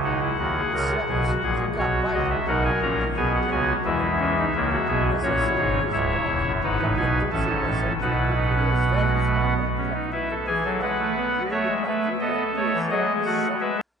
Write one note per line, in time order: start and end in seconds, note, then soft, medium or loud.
0.00 0.30 C#2 medium
0.00 0.30 C#3 medium
0.04 0.20 D#4 medium
0.04 1.55 F#5 medium
0.21 0.37 E4 medium
0.39 0.61 D#2 medium
0.39 0.61 D#3 medium
0.39 0.55 F#4 medium
0.57 0.73 G#4 medium
0.73 0.96 C#2 medium
0.73 0.96 C#3 medium
0.73 0.96 A#4 medium
1.09 1.31 B1 medium
1.09 1.31 B2 medium
1.09 1.25 G#4 medium
1.26 1.42 F#4 medium
1.43 1.66 A#1 medium
1.43 1.66 A#2 medium
1.43 1.65 G#4 medium
1.78 2.00 B1 medium
1.78 2.00 B2 medium
1.78 2.38 F#4 medium
1.78 2.00 C#5 medium
2.14 2.36 C#2 medium
2.14 2.36 C#3 medium
2.14 2.29 D#5 medium
2.31 2.46 E5 medium
2.47 2.69 B1 medium
2.47 2.70 B2 medium
2.47 2.70 D#4 medium
2.47 3.07 A#4 medium
2.47 2.63 F#5 medium
2.64 2.80 G#5 medium
2.82 3.04 A#1 medium
2.82 3.04 A#2 medium
2.82 3.04 C#4 medium
2.82 3.04 A#5 medium
3.17 3.38 B1 medium
3.17 3.38 B2 medium
3.17 3.76 B3 medium
3.17 3.38 G#4 medium
3.17 3.32 G#5 medium
3.35 3.50 F#5 medium
3.51 3.73 C#2 medium
3.51 3.73 C#3 medium
3.51 3.73 F#4 medium
3.51 3.73 G#5 medium
3.85 4.45 E2 medium
3.85 4.45 E3 medium
3.85 4.45 G#3 medium
3.85 4.07 E4 medium
3.85 5.04 E5 medium
4.19 4.35 C#4 medium
4.38 4.53 D#4 medium
4.55 4.77 C#2 medium
4.55 4.76 C#3 medium
4.55 4.76 A#3 medium
4.55 4.70 E4 medium
4.72 4.87 F#4 medium
4.88 5.10 B1 medium
4.88 5.10 B2 medium
4.88 5.10 B3 medium
4.88 5.10 G#4 medium
5.23 5.45 A#1 medium
5.23 5.45 A#2 medium
5.23 5.45 C#4 medium
5.23 5.38 F#4 medium
5.23 5.83 C#5 medium
5.40 5.56 E4 medium
5.58 5.80 G#1 medium
5.58 5.80 G#2 medium
5.58 5.80 D#4 medium
5.58 5.79 G#4 medium
5.92 6.14 C#1 medium
5.92 6.14 C#2 medium
5.92 6.52 E4 medium
5.92 6.52 C#5 medium
5.92 6.52 E5 medium
6.28 6.43 E1 medium
6.28 6.43 E2 medium
6.46 6.60 F#1 medium
6.46 6.61 F#2 medium
6.63 6.78 G#1 medium
6.63 6.78 G#2 medium
6.63 7.22 D#4 medium
6.63 7.23 B4 medium
6.63 6.84 F#5 medium
6.79 6.95 A1 medium
6.79 6.94 A2 medium
6.97 7.19 B1 medium
6.97 7.19 B2 medium
6.97 7.19 G#5 medium
7.32 7.47 A1 medium
7.32 7.47 A2 medium
7.32 7.93 C#4 medium
7.32 7.93 A4 medium
7.32 7.93 A5 medium
7.50 7.65 G#1 medium
7.50 7.65 G#2 medium
7.66 7.89 A1 medium
7.66 7.89 A2 medium
8.01 9.54 B1 medium
8.01 9.54 B2 medium
8.01 8.17 D#4 medium
8.01 9.54 B4 medium
8.01 9.54 F#5 medium
8.18 8.35 E4 medium
8.36 8.52 D#4 medium
8.54 8.70 C#4 medium
8.71 8.87 B3 medium
8.90 9.05 A3 medium
9.07 9.23 G#3 medium
9.25 9.40 A3 medium
9.42 9.64 B3 medium
9.77 9.93 C#4 medium
9.94 10.10 D#4 medium
10.12 10.35 E4 medium
10.12 10.29 B4 medium
10.12 10.34 E5 medium
10.30 10.46 A4 medium
10.47 10.63 E3 medium
10.47 10.63 G#4 medium
10.47 10.69 G#5 medium
10.65 10.81 F#3 medium
10.65 10.81 A4 medium
10.81 10.98 G#3 medium
10.81 11.43 B4 medium
10.81 11.42 F#5 medium
10.99 11.15 A3 medium
11.17 11.39 B3 medium
11.51 11.67 A3 medium
11.51 11.74 C#5 medium
11.51 12.12 E5 medium
11.68 11.85 G#3 medium
11.86 12.09 A3 medium
11.86 12.08 B4 medium
12.21 12.43 B3 loud
12.21 12.82 A4 medium
12.21 12.43 D#5 medium
12.56 12.72 A3 loud
12.56 12.79 C#5 medium
12.74 12.89 E3 medium
12.91 13.07 F#3 medium
12.91 13.13 G#4 medium
12.91 13.13 D#5 medium
13.07 13.24 G#3 medium
13.25 13.48 A3 medium
13.25 13.48 F#4 medium
13.25 13.48 F#5 medium
13.60 13.81 G#3 medium
13.60 13.77 B4 medium
13.60 13.81 E5 medium
13.78 13.81 A4 medium